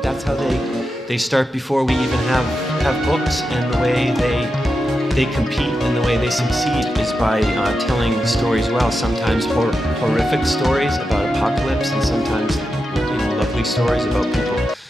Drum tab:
CC |--------|x-------|--------|--------|
HH |xxxx----|-xxxxxxx|xxxxxxxx|xxxxxxxx|
CP |--------|------x-|------x-|------x-|
SD |--o-----|--o---o-|--o---o-|--o---o-|
BD |oo------|o-o-o-o-|o-o-o-o-|o-o-o-o-|

CC |--------|--------|--------|--------|
HH |xxxxxxxo|xxxoxxxx|xxxxxxxx|xxxxxxxx|
CP |------x-|------x-|------x-|------x-|
SD |--o---o-|--o---o-|--o---o-|--o---o-|
BD |o-o-o-o-|o-o-o-o-|o-o-o-o-|o-o-o-o-|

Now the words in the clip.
That's how they they start before we even have have books, and the way they they compete and the way they succeed is by uh, telling stories well. Sometimes hor- horrific stories about apocalypse, and sometimes you know lovely stories about people